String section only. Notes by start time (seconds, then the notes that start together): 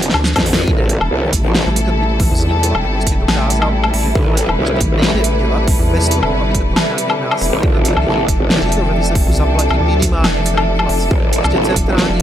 0.68 C3 G3 E4 A4
4.15 B4
7.63 F3 D4 A4